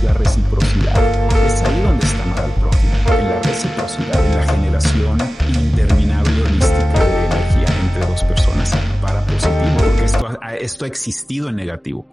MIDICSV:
0, 0, Header, 1, 5, 480
1, 0, Start_track
1, 0, Key_signature, -2, "minor"
1, 0, Tempo, 705882
1, 895, Time_signature, 4, 2, 24, 8
1, 6947, End_track
2, 0, Start_track
2, 0, Title_t, "Upright piano"
2, 0, Program_c, 0, 0
2, 0, Control_c, 0, 64, 127
2, 0, Note_on_c, 0, 58, 74
2, 0, Note_on_c, 0, 65, 64
2, 0, Note_on_c, 0, 69, 78
2, 619, Note_off_c, 0, 58, 0
2, 630, Note_off_c, 0, 65, 0
2, 640, Note_off_c, 0, 69, 0
2, 643, Note_on_c, 0, 58, 82
2, 657, Note_on_c, 0, 65, 77
2, 666, Note_on_c, 0, 69, 91
2, 795, Note_off_c, 0, 58, 0
2, 802, Note_off_c, 0, 65, 0
2, 806, Note_off_c, 0, 69, 0
2, 876, Note_on_c, 0, 58, 94
2, 895, Note_on_c, 0, 65, 84
2, 918, Note_on_c, 0, 69, 108
2, 2058, Note_off_c, 0, 58, 0
2, 2068, Note_off_c, 0, 65, 0
2, 2077, Note_on_c, 0, 58, 88
2, 2080, Note_off_c, 0, 69, 0
2, 2096, Note_on_c, 0, 65, 83
2, 2118, Note_on_c, 0, 69, 98
2, 2779, Note_off_c, 0, 58, 0
2, 2789, Note_off_c, 0, 65, 0
2, 2799, Note_off_c, 0, 69, 0
2, 2800, Note_on_c, 0, 60, 68
2, 2821, Note_on_c, 0, 65, 64
2, 2822, Control_c, 0, 64, 0
2, 2845, Note_on_c, 0, 69, 79
2, 2940, Control_c, 0, 64, 127
2, 4460, Note_off_c, 0, 60, 0
2, 4471, Note_off_c, 0, 65, 0
2, 4483, Note_off_c, 0, 69, 0
2, 4492, Note_on_c, 0, 60, 83
2, 4500, Note_on_c, 0, 65, 74
2, 4512, Note_on_c, 0, 69, 90
2, 4639, Note_off_c, 0, 60, 0
2, 4643, Note_off_c, 0, 65, 0
2, 4649, Note_off_c, 0, 69, 0
2, 4720, Note_on_c, 0, 63, 93
2, 4743, Control_c, 0, 64, 0
2, 4744, Note_on_c, 0, 67, 89
2, 4764, Note_on_c, 0, 69, 110
2, 4850, Control_c, 0, 64, 127
2, 5901, Note_off_c, 0, 63, 0
2, 5912, Note_off_c, 0, 67, 0
2, 5922, Note_off_c, 0, 69, 0
2, 6408, Note_on_c, 0, 63, 73
2, 6417, Note_on_c, 0, 67, 69
2, 6429, Note_on_c, 0, 69, 84
2, 6625, Note_off_c, 0, 63, 0
2, 6629, Note_off_c, 0, 67, 0
2, 6635, Note_off_c, 0, 69, 0
2, 6636, Note_on_c, 0, 58, 72
2, 6660, Note_on_c, 0, 65, 67
2, 6662, Control_c, 0, 64, 0
2, 6683, Note_on_c, 0, 69, 82
2, 6802, Control_c, 0, 64, 127
2, 6947, Note_off_c, 0, 58, 0
2, 6947, Note_off_c, 0, 65, 0
2, 6947, Note_off_c, 0, 69, 0
2, 6947, End_track
3, 0, Start_track
3, 0, Title_t, "Fingered electric bass"
3, 0, Program_c, 1, 33
3, 0, Note_on_c, 1, 31, 80
3, 154, Note_off_c, 1, 31, 0
3, 173, Note_on_c, 1, 31, 86
3, 1717, Note_off_c, 1, 31, 0
3, 1743, Note_on_c, 1, 31, 74
3, 2073, Note_off_c, 1, 31, 0
3, 2814, Note_on_c, 1, 38, 83
3, 3513, Note_off_c, 1, 38, 0
3, 3670, Note_on_c, 1, 38, 83
3, 3997, Note_off_c, 1, 38, 0
3, 4013, Note_on_c, 1, 38, 93
3, 4736, Note_on_c, 1, 29, 84
3, 4747, Note_off_c, 1, 38, 0
3, 5559, Note_off_c, 1, 29, 0
3, 5585, Note_on_c, 1, 29, 75
3, 6062, Note_off_c, 1, 29, 0
3, 6062, Note_on_c, 1, 31, 85
3, 6393, Note_off_c, 1, 31, 0
3, 6419, Note_on_c, 1, 39, 79
3, 6630, Note_off_c, 1, 39, 0
3, 6655, Note_on_c, 1, 31, 78
3, 6947, Note_off_c, 1, 31, 0
3, 6947, End_track
4, 0, Start_track
4, 0, Title_t, "Darbuka"
4, 65, Note_on_c, 9, 63, 32
4, 133, Note_off_c, 9, 63, 0
4, 176, Note_on_c, 9, 63, 82
4, 244, Note_off_c, 9, 63, 0
4, 308, Note_on_c, 9, 63, 37
4, 376, Note_off_c, 9, 63, 0
4, 415, Note_on_c, 9, 63, 47
4, 483, Note_off_c, 9, 63, 0
4, 538, Note_on_c, 9, 63, 35
4, 606, Note_off_c, 9, 63, 0
4, 652, Note_on_c, 9, 63, 86
4, 720, Note_off_c, 9, 63, 0
4, 777, Note_on_c, 9, 63, 38
4, 845, Note_off_c, 9, 63, 0
4, 893, Note_on_c, 9, 63, 40
4, 961, Note_off_c, 9, 63, 0
4, 1019, Note_on_c, 9, 63, 32
4, 1087, Note_off_c, 9, 63, 0
4, 1121, Note_on_c, 9, 63, 92
4, 1189, Note_off_c, 9, 63, 0
4, 1256, Note_on_c, 9, 63, 39
4, 1324, Note_off_c, 9, 63, 0
4, 1364, Note_on_c, 9, 63, 49
4, 1432, Note_off_c, 9, 63, 0
4, 1613, Note_on_c, 9, 63, 82
4, 1681, Note_off_c, 9, 63, 0
4, 1740, Note_on_c, 9, 63, 33
4, 1808, Note_off_c, 9, 63, 0
4, 1852, Note_on_c, 9, 63, 49
4, 1920, Note_off_c, 9, 63, 0
4, 1979, Note_on_c, 9, 63, 33
4, 2047, Note_off_c, 9, 63, 0
4, 2093, Note_on_c, 9, 63, 83
4, 2161, Note_off_c, 9, 63, 0
4, 2217, Note_on_c, 9, 63, 32
4, 2285, Note_off_c, 9, 63, 0
4, 2338, Note_on_c, 9, 63, 40
4, 2406, Note_off_c, 9, 63, 0
4, 2455, Note_on_c, 9, 63, 34
4, 2523, Note_off_c, 9, 63, 0
4, 2573, Note_on_c, 9, 63, 80
4, 2641, Note_off_c, 9, 63, 0
4, 2700, Note_on_c, 9, 63, 35
4, 2768, Note_off_c, 9, 63, 0
4, 2815, Note_on_c, 9, 63, 41
4, 2883, Note_off_c, 9, 63, 0
4, 2946, Note_on_c, 9, 63, 30
4, 3014, Note_off_c, 9, 63, 0
4, 3050, Note_on_c, 9, 63, 97
4, 3118, Note_off_c, 9, 63, 0
4, 3182, Note_on_c, 9, 63, 36
4, 3250, Note_off_c, 9, 63, 0
4, 3298, Note_on_c, 9, 63, 47
4, 3366, Note_off_c, 9, 63, 0
4, 3535, Note_on_c, 9, 63, 86
4, 3603, Note_off_c, 9, 63, 0
4, 3665, Note_on_c, 9, 63, 36
4, 3733, Note_off_c, 9, 63, 0
4, 3779, Note_on_c, 9, 63, 43
4, 3847, Note_off_c, 9, 63, 0
4, 3906, Note_on_c, 9, 63, 32
4, 3974, Note_off_c, 9, 63, 0
4, 4014, Note_on_c, 9, 63, 76
4, 4082, Note_off_c, 9, 63, 0
4, 4145, Note_on_c, 9, 63, 37
4, 4213, Note_off_c, 9, 63, 0
4, 4253, Note_on_c, 9, 63, 44
4, 4321, Note_off_c, 9, 63, 0
4, 4382, Note_on_c, 9, 63, 35
4, 4450, Note_off_c, 9, 63, 0
4, 4502, Note_on_c, 9, 63, 71
4, 4570, Note_off_c, 9, 63, 0
4, 4622, Note_on_c, 9, 63, 34
4, 4690, Note_off_c, 9, 63, 0
4, 4732, Note_on_c, 9, 63, 46
4, 4800, Note_off_c, 9, 63, 0
4, 4864, Note_on_c, 9, 63, 34
4, 4932, Note_off_c, 9, 63, 0
4, 4971, Note_on_c, 9, 63, 85
4, 5039, Note_off_c, 9, 63, 0
4, 5101, Note_on_c, 9, 63, 31
4, 5169, Note_off_c, 9, 63, 0
4, 5210, Note_on_c, 9, 63, 50
4, 5278, Note_off_c, 9, 63, 0
4, 5340, Note_on_c, 9, 63, 37
4, 5408, Note_off_c, 9, 63, 0
4, 5450, Note_on_c, 9, 63, 77
4, 5518, Note_off_c, 9, 63, 0
4, 5577, Note_on_c, 9, 63, 34
4, 5645, Note_off_c, 9, 63, 0
4, 5694, Note_on_c, 9, 63, 53
4, 5762, Note_off_c, 9, 63, 0
4, 5819, Note_on_c, 9, 63, 32
4, 5887, Note_off_c, 9, 63, 0
4, 5932, Note_on_c, 9, 63, 83
4, 6000, Note_off_c, 9, 63, 0
4, 6056, Note_on_c, 9, 63, 39
4, 6124, Note_off_c, 9, 63, 0
4, 6169, Note_on_c, 9, 63, 47
4, 6237, Note_off_c, 9, 63, 0
4, 6303, Note_on_c, 9, 63, 34
4, 6371, Note_off_c, 9, 63, 0
4, 6415, Note_on_c, 9, 63, 79
4, 6483, Note_off_c, 9, 63, 0
4, 6543, Note_on_c, 9, 63, 35
4, 6611, Note_off_c, 9, 63, 0
4, 6652, Note_on_c, 9, 63, 52
4, 6720, Note_off_c, 9, 63, 0
4, 6782, Note_on_c, 9, 63, 30
4, 6850, Note_off_c, 9, 63, 0
4, 6894, Note_on_c, 9, 63, 92
4, 6947, Note_off_c, 9, 63, 0
4, 6947, End_track
5, 0, Start_track
5, 0, Title_t, "Drums"
5, 59, Note_on_c, 9, 36, 85
5, 127, Note_off_c, 9, 36, 0
5, 169, Note_on_c, 9, 51, 62
5, 171, Note_on_c, 9, 36, 88
5, 237, Note_off_c, 9, 51, 0
5, 239, Note_off_c, 9, 36, 0
5, 410, Note_on_c, 9, 51, 79
5, 419, Note_on_c, 9, 38, 99
5, 478, Note_off_c, 9, 51, 0
5, 487, Note_off_c, 9, 38, 0
5, 549, Note_on_c, 9, 38, 55
5, 617, Note_off_c, 9, 38, 0
5, 649, Note_on_c, 9, 51, 64
5, 650, Note_on_c, 9, 36, 90
5, 717, Note_off_c, 9, 51, 0
5, 718, Note_off_c, 9, 36, 0
5, 772, Note_on_c, 9, 51, 39
5, 840, Note_off_c, 9, 51, 0
5, 887, Note_on_c, 9, 51, 84
5, 889, Note_on_c, 9, 36, 104
5, 955, Note_off_c, 9, 51, 0
5, 957, Note_off_c, 9, 36, 0
5, 1126, Note_on_c, 9, 51, 61
5, 1136, Note_on_c, 9, 38, 41
5, 1194, Note_off_c, 9, 51, 0
5, 1204, Note_off_c, 9, 38, 0
5, 1257, Note_on_c, 9, 36, 92
5, 1325, Note_off_c, 9, 36, 0
5, 1369, Note_on_c, 9, 51, 79
5, 1378, Note_on_c, 9, 38, 103
5, 1437, Note_off_c, 9, 51, 0
5, 1446, Note_off_c, 9, 38, 0
5, 1610, Note_on_c, 9, 51, 68
5, 1678, Note_off_c, 9, 51, 0
5, 1851, Note_on_c, 9, 36, 109
5, 1853, Note_on_c, 9, 51, 89
5, 1919, Note_off_c, 9, 36, 0
5, 1921, Note_off_c, 9, 51, 0
5, 1988, Note_on_c, 9, 38, 40
5, 2056, Note_off_c, 9, 38, 0
5, 2092, Note_on_c, 9, 36, 81
5, 2092, Note_on_c, 9, 51, 59
5, 2160, Note_off_c, 9, 36, 0
5, 2160, Note_off_c, 9, 51, 0
5, 2334, Note_on_c, 9, 51, 83
5, 2343, Note_on_c, 9, 38, 101
5, 2402, Note_off_c, 9, 51, 0
5, 2411, Note_off_c, 9, 38, 0
5, 2475, Note_on_c, 9, 38, 44
5, 2543, Note_off_c, 9, 38, 0
5, 2577, Note_on_c, 9, 51, 67
5, 2645, Note_off_c, 9, 51, 0
5, 2710, Note_on_c, 9, 38, 38
5, 2778, Note_off_c, 9, 38, 0
5, 2810, Note_on_c, 9, 51, 88
5, 2813, Note_on_c, 9, 36, 98
5, 2878, Note_off_c, 9, 51, 0
5, 2881, Note_off_c, 9, 36, 0
5, 2942, Note_on_c, 9, 51, 40
5, 3010, Note_off_c, 9, 51, 0
5, 3049, Note_on_c, 9, 51, 58
5, 3117, Note_off_c, 9, 51, 0
5, 3289, Note_on_c, 9, 51, 80
5, 3298, Note_on_c, 9, 38, 103
5, 3357, Note_off_c, 9, 51, 0
5, 3366, Note_off_c, 9, 38, 0
5, 3531, Note_on_c, 9, 51, 67
5, 3599, Note_off_c, 9, 51, 0
5, 3671, Note_on_c, 9, 38, 48
5, 3739, Note_off_c, 9, 38, 0
5, 3767, Note_on_c, 9, 51, 89
5, 3835, Note_off_c, 9, 51, 0
5, 3900, Note_on_c, 9, 36, 88
5, 3968, Note_off_c, 9, 36, 0
5, 4008, Note_on_c, 9, 51, 64
5, 4013, Note_on_c, 9, 36, 84
5, 4076, Note_off_c, 9, 51, 0
5, 4081, Note_off_c, 9, 36, 0
5, 4250, Note_on_c, 9, 51, 84
5, 4260, Note_on_c, 9, 38, 101
5, 4318, Note_off_c, 9, 51, 0
5, 4328, Note_off_c, 9, 38, 0
5, 4390, Note_on_c, 9, 38, 54
5, 4458, Note_off_c, 9, 38, 0
5, 4495, Note_on_c, 9, 36, 96
5, 4497, Note_on_c, 9, 51, 68
5, 4563, Note_off_c, 9, 36, 0
5, 4565, Note_off_c, 9, 51, 0
5, 4626, Note_on_c, 9, 51, 38
5, 4694, Note_off_c, 9, 51, 0
5, 4734, Note_on_c, 9, 51, 79
5, 4735, Note_on_c, 9, 36, 101
5, 4802, Note_off_c, 9, 51, 0
5, 4803, Note_off_c, 9, 36, 0
5, 4974, Note_on_c, 9, 51, 60
5, 4984, Note_on_c, 9, 38, 45
5, 5042, Note_off_c, 9, 51, 0
5, 5052, Note_off_c, 9, 38, 0
5, 5103, Note_on_c, 9, 36, 92
5, 5171, Note_off_c, 9, 36, 0
5, 5215, Note_on_c, 9, 51, 78
5, 5224, Note_on_c, 9, 38, 98
5, 5283, Note_off_c, 9, 51, 0
5, 5292, Note_off_c, 9, 38, 0
5, 5457, Note_on_c, 9, 51, 67
5, 5525, Note_off_c, 9, 51, 0
5, 5694, Note_on_c, 9, 51, 92
5, 5695, Note_on_c, 9, 36, 101
5, 5762, Note_off_c, 9, 51, 0
5, 5763, Note_off_c, 9, 36, 0
5, 5832, Note_on_c, 9, 38, 40
5, 5900, Note_off_c, 9, 38, 0
5, 5930, Note_on_c, 9, 51, 75
5, 5940, Note_on_c, 9, 38, 92
5, 5998, Note_off_c, 9, 51, 0
5, 6008, Note_off_c, 9, 38, 0
5, 6174, Note_on_c, 9, 51, 57
5, 6242, Note_off_c, 9, 51, 0
5, 6314, Note_on_c, 9, 38, 45
5, 6382, Note_off_c, 9, 38, 0
5, 6414, Note_on_c, 9, 51, 62
5, 6482, Note_off_c, 9, 51, 0
5, 6555, Note_on_c, 9, 38, 40
5, 6623, Note_off_c, 9, 38, 0
5, 6653, Note_on_c, 9, 36, 104
5, 6656, Note_on_c, 9, 51, 85
5, 6721, Note_off_c, 9, 36, 0
5, 6724, Note_off_c, 9, 51, 0
5, 6784, Note_on_c, 9, 51, 41
5, 6852, Note_off_c, 9, 51, 0
5, 6894, Note_on_c, 9, 51, 60
5, 6947, Note_off_c, 9, 51, 0
5, 6947, End_track
0, 0, End_of_file